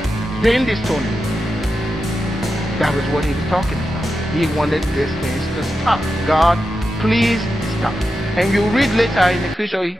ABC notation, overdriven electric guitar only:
X:1
M:4/4
L:1/8
Q:1/4=75
K:Amix
V:1 name="Overdriven electric guitar" clef=bass
A,, E G, E, G, E, C G, | E,, E G, E, G, E, D G, | A,, E G, E, G, E, C G, |]